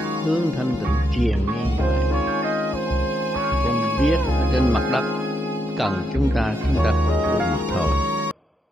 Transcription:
0.00 1.78 D#3 medium
0.00 1.81 F#3 medium
0.00 1.79 G#3 medium
0.00 1.80 C#4 medium
0.00 0.60 D#4 medium
0.00 1.23 F4 medium
0.00 0.22 F#4 medium
0.00 0.22 G#4 medium
0.00 0.27 G#4 medium
0.00 1.81 G#4 medium
0.00 0.23 C#5 medium
0.00 1.23 F5 medium
0.23 muted clean electric guitar stroke soft
0.40 muted clean electric guitar stroke soft
0.71 muted clean electric guitar stroke soft
0.71 muted fingered electric bass stroke soft
0.85 1.12 C#2 medium
0.85 1.03 F#4 medium
0.85 1.02 G#4 medium
0.85 1.01 C#5 medium
1.02 muted clean electric guitar stroke soft
1.17 1.42 C2 medium
1.33 1.41 A#3 medium
1.33 1.41 A#4 medium
1.33 muted clean electric guitar stroke soft
1.40 1.48 C4 medium
1.40 1.48 C5 medium
1.47 1.56 C#4 medium
1.47 1.66 F#4 medium
1.47 1.65 G#4 medium
1.47 1.56 C#5 medium
1.47 1.64 C#5 medium
1.56 1.64 D#4 medium
1.56 1.65 D#5 medium
1.63 1.77 C2 medium
1.63 1.71 F4 medium
1.63 1.71 F5 medium
1.63 muted clean electric guitar stroke soft
1.71 1.79 F#4 medium
1.71 1.79 F#5 medium
1.78 2.18 C#2 medium
1.78 2.04 D#3 medium
1.78 2.04 G#3 medium
1.78 2.04 C4 medium
1.78 2.04 C#4 medium
1.78 1.97 D#4 medium
1.78 1.97 F4 medium
1.78 2.05 F4 medium
1.78 6.12 G#4 medium
1.78 1.98 C5 medium
1.78 2.09 C5 medium
1.78 6.11 G#5 medium
2.10 3.08 D#3 medium
2.10 3.08 G#3 medium
2.10 3.09 C#4 medium
2.10 3.08 D#4 medium
2.10 3.09 F4 medium
2.10 2.40 C#5 medium
2.10 muted clean electric guitar stroke soft
2.27 2.40 D#4 soft
2.27 2.40 F4 soft
2.27 2.39 C5 medium
2.27 muted fingered electric bass stroke soft
2.42 2.70 D#4 medium
2.42 2.71 F4 medium
2.42 2.71 C5 medium
2.42 2.76 D#5 medium
2.73 3.38 C5 medium
2.73 muted fingered electric bass stroke soft
2.73 muted clean electric guitar stroke soft
2.90 3.01 C2 medium
2.90 muted clean electric guitar stroke soft
3.21 muted clean electric guitar stroke soft
3.35 3.55 D#4 medium
3.35 3.52 F4 medium
3.35 3.51 C5 medium
3.35 3.99 C#5 medium
3.35 muted fingered electric bass stroke soft
3.52 3.63 C2 medium
3.66 muted clean electric guitar stroke soft
3.83 muted clean electric guitar stroke soft
3.97 4.22 C2 medium
3.97 4.30 C5 medium
4.13 4.26 D#4 soft
4.13 4.27 F4 medium
4.13 4.28 C5 medium
4.26 4.78 C#2 loud
4.26 4.52 D#3 medium
4.26 4.52 G#3 medium
4.26 4.52 C4 medium
4.26 4.53 C#4 medium
4.26 4.45 D#4 medium
4.26 4.46 F4 medium
4.26 4.53 F4 medium
4.26 6.14 G#4 medium
4.26 4.46 C5 medium
4.56 5.55 D#3 medium
4.56 5.55 G#3 medium
4.56 5.56 C4 medium
4.56 5.56 C#4 medium
4.56 5.56 G#4 medium
4.56 muted clean electric guitar stroke soft
4.75 4.88 D#4 soft
4.75 4.88 F4 soft
4.75 4.88 C5 medium
4.89 5.18 D#4 medium
4.89 5.19 F4 medium
4.89 5.19 C5 medium
5.23 muted clean electric guitar stroke soft
5.38 muted clean electric guitar stroke soft
5.69 muted clean electric guitar stroke soft
5.83 6.01 D#4 medium
5.83 6.00 F4 medium
5.83 5.99 C5 medium
6.00 muted clean electric guitar stroke soft
6.14 6.40 C2 medium
6.14 muted clean electric guitar stroke soft
6.22 6.31 A#3 medium
6.22 6.31 A#4 medium
6.31 6.38 C4 medium
6.31 6.38 C5 medium
6.31 muted clean electric guitar stroke soft
6.39 6.46 C#4 medium
6.39 6.46 C#5 medium
6.44 6.53 D#4 medium
6.44 6.53 D#5 medium
6.53 6.61 F4 medium
6.53 6.61 F5 medium
6.61 6.74 C#2 medium
6.61 6.75 D#4 medium
6.61 6.76 F4 medium
6.61 6.69 F#4 medium
6.61 6.77 C5 medium
6.61 6.69 F#5 medium
6.69 6.76 G#4 medium
6.69 6.76 G#5 medium
6.74 7.16 D#2 loud
6.74 7.00 D#3 medium
6.74 7.00 F#3 medium
6.74 7.01 G#3 medium
6.74 7.01 C#4 medium
6.74 7.01 F4 medium
6.74 6.94 F#4 medium
6.74 6.94 G#4 medium
6.74 8.31 A#4 medium
6.74 6.95 C#5 medium
6.74 8.31 A#5 medium
6.79 7.11 C#5 medium
7.06 8.04 D#3 medium
7.06 8.04 F#3 medium
7.06 8.05 G#3 medium
7.06 8.05 C#4 medium
7.06 8.05 G#4 medium
7.06 7.39 D#5 medium
7.06 muted clean electric guitar stroke soft
7.24 7.37 F#4 soft
7.24 7.36 G#4 soft
7.24 7.36 C#5 medium
7.24 muted fingered electric bass stroke soft
7.38 7.67 F#4 medium
7.38 7.68 G#4 medium
7.38 7.68 C#5 medium
7.38 7.53 F5 medium
7.70 8.31 C#5 loud
7.70 muted fingered electric bass stroke soft
7.70 muted clean electric guitar stroke soft
7.86 7.98 C#2 medium
7.86 muted clean electric guitar stroke soft
8.18 muted clean electric guitar stroke soft

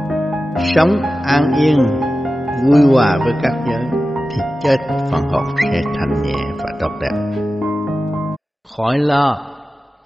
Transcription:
0.00 0.51 G#2 medium
0.00 0.58 D#3 soft
0.00 0.10 D#4 soft
0.00 0.58 C5 soft
0.00 0.10 D#5 medium
0.00 0.33 G#5 medium
0.10 0.47 D#4 soft
0.10 0.47 D#5 soft
0.33 0.56 G#5 soft
0.55 2.67 F2 medium
0.55 0.94 F5 medium
0.80 1.18 C5 soft
1.03 1.42 G#5 medium
1.29 1.67 C3 soft
1.29 1.67 F5 soft
1.53 1.91 G#5 soft
1.77 2.15 C3 soft
1.77 2.15 C5 soft
2.02 2.39 G#5 medium
2.25 2.62 F5 medium
2.48 2.71 G#5 medium
2.72 4.84 D#3 medium
2.72 3.10 F5 medium
2.97 3.34 G4 soft
3.21 3.58 A#5 medium
3.44 3.82 A#3 soft
3.44 3.82 F5 soft
3.68 4.06 A#5 soft
3.92 4.30 A#3 soft
3.92 4.30 G4 soft
4.16 4.54 A#5 soft
4.39 4.78 F5 medium
4.64 4.88 A#5 soft
4.89 7.07 C#3 medium
4.89 5.27 F5 medium
5.13 5.51 G#4 soft
5.38 5.76 C#6 medium
5.62 6.00 G#3 soft
5.62 6.00 F5 soft
5.86 6.25 C#6 soft
6.11 6.50 G#3 soft
6.11 6.50 G#4 soft
6.34 6.74 C#6 soft
6.59 7.00 F5 soft
6.84 7.10 C#6 soft
7.10 8.37 G#2 soft
7.10 7.52 D#5 soft
7.36 7.78 G#4 soft
7.61 8.03 D#4 soft
7.61 8.03 C6 soft
7.87 8.29 D#3 soft
7.87 8.28 D#5 soft
8.13 8.37 C6 soft

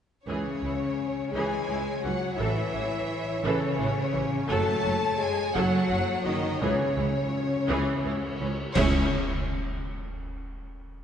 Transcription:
0.25 0.41 C#2 medium
0.25 0.35 C#2 medium
0.25 1.31 C#3 medium
0.25 0.61 E3 soft
0.25 1.30 C#4 medium
0.25 0.61 G#4 medium
0.25 1.30 C#5 medium
0.25 4.47 C#5 soft
0.62 0.70 C#2 soft
0.62 0.77 C#2 soft
0.62 0.71 E3 soft
0.62 0.71 E4 soft
1.31 1.41 C#2 medium
1.31 1.49 C#2 medium
1.31 1.67 E3 medium
1.31 2.04 G#3 medium
1.31 2.03 G#4 medium
1.31 1.67 G#4 medium
1.31 2.05 G#5 medium
1.69 1.77 C#2 soft
1.69 1.84 C#2 soft
1.69 1.78 E3 soft
1.69 1.78 E4 soft
2.02 2.12 C#2 soft
2.02 2.19 C#2 soft
2.02 2.12 E3 soft
2.02 2.39 F#3 medium
2.02 2.12 C#4 soft
2.02 2.38 F#4 medium
2.02 2.38 F#5 medium
2.36 2.47 A1 medium
2.36 2.54 A1 medium
2.36 2.71 E3 medium
2.36 3.41 E3 medium
2.36 3.42 E4 medium
2.36 2.71 A4 medium
2.36 3.41 E5 medium
2.74 2.82 A1 soft
2.74 2.88 A1 soft
2.74 2.83 E3 soft
2.74 2.82 E4 soft
3.40 3.51 A1 medium
3.40 3.57 A1 medium
3.40 4.48 C#3 medium
3.40 3.77 E3 medium
3.40 4.48 C#4 medium
3.40 3.77 A4 medium
3.40 4.50 C#5 medium
3.78 3.86 A1 medium
3.78 3.93 A1 soft
3.78 3.87 E3 medium
3.78 3.87 E4 medium
4.13 4.28 A1 medium
4.13 4.22 A1 soft
4.13 4.21 E3 medium
4.13 4.22 C#4 soft
4.48 4.64 F#1 medium
4.48 4.58 F#1 medium
4.48 4.82 F#3 medium
4.48 5.19 A3 medium
4.48 5.18 A4 loud
4.48 4.82 A4 medium
4.48 8.52 C#5 medium
4.48 5.19 A5 medium
4.85 4.99 F#1 medium
4.85 4.93 F#1 medium
4.85 4.93 F#3 soft
4.85 4.93 F#4 soft
5.17 5.55 G#3 medium
5.17 5.53 G#4 medium
5.17 5.55 G#5 medium
5.54 5.68 F#1 medium
5.54 5.64 F#1 medium
5.54 5.88 F#3 medium
5.54 6.25 F#3 medium
5.54 6.25 F#4 loud
5.54 5.88 A4 medium
5.54 6.26 F#5 medium
5.90 6.05 F#1 medium
5.90 5.99 F#1 medium
5.90 5.99 F#3 medium
5.90 5.99 F#4 medium
6.25 6.40 F#1 medium
6.25 6.35 F#1 medium
6.25 6.62 D#3 medium
6.25 6.33 F#3 medium
6.25 6.33 C#4 soft
6.25 6.62 D#4 medium
6.25 6.61 D#5 medium
6.61 6.76 C#2 medium
6.61 6.70 C#2 medium
6.61 7.65 C#3 medium
6.61 8.37 C#3 medium
6.61 6.95 E3 medium
6.61 8.40 C#4 medium
6.61 6.95 G#4 medium
6.61 8.40 C#5 medium
6.97 7.05 C#2 soft
6.97 7.12 C#2 soft
6.97 7.05 E3 soft
6.97 7.05 E4 soft
7.68 7.77 C#2 medium
7.68 7.83 C#2 medium
7.68 8.02 E3 medium
7.68 8.02 G#4 medium
8.04 8.18 C#2 soft
8.04 8.13 C#2 soft
8.04 8.12 E3 soft
8.04 8.13 E4 medium
8.40 8.48 C#2 medium
8.40 8.55 C#2 soft
8.40 8.49 E3 soft
8.40 8.49 C#4 medium
8.75 9.07 C#2 medium
8.75 9.15 C#2 medium
8.75 9.08 C#3 medium
8.75 9.15 C#4 medium
8.75 9.07 C#4 medium
8.75 9.15 E4 medium
8.75 9.15 G#4 medium
8.75 9.14 C#5 medium
8.75 9.15 C#5 medium
8.75 concert bass drum medium
8.75 crash medium

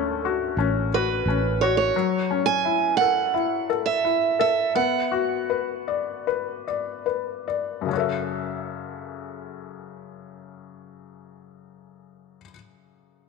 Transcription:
0.00 0.52 D2 medium
0.00 1.90 D3 medium
0.00 0.88 A3 soft
0.00 0.57 C#4 soft
0.00 0.21 A4 medium
0.25 0.93 F#4 soft
0.57 1.22 A1 medium
0.57 1.27 C#4 soft
0.94 1.61 F#4 soft
0.94 1.64 B4 medium
1.26 1.90 A1 medium
1.26 1.94 C#4 soft
1.61 1.94 F#4 soft
1.61 1.76 C#5 medium
1.77 2.45 C#5 medium
1.96 4.73 F#3 medium
2.31 3.65 C#4 soft
2.46 2.96 G#5 medium
2.65 3.32 E4 soft
2.97 3.81 F#5 medium
3.01 3.68 A4 soft
3.34 4.03 E4 soft
3.70 4.38 A4 soft
3.86 4.39 E5 medium
4.05 4.74 E4 soft
4.39 4.75 A4 soft
4.39 4.75 E5 medium
4.75 7.86 B3 soft
4.75 7.03 F#5 medium
5.12 6.62 F#4 soft
5.50 6.26 B4 soft
5.88 6.66 D5 soft
6.27 7.04 B4 soft
6.68 7.46 D5 soft
7.06 7.87 B4 soft
7.48 7.89 D5 soft
7.81 12.37 F#2 soft
7.81 12.41 C#3 soft
7.88 12.44 C#4 soft
7.93 12.49 F#4 soft
7.93 12.53 A4 soft
8.00 12.55 E5 soft

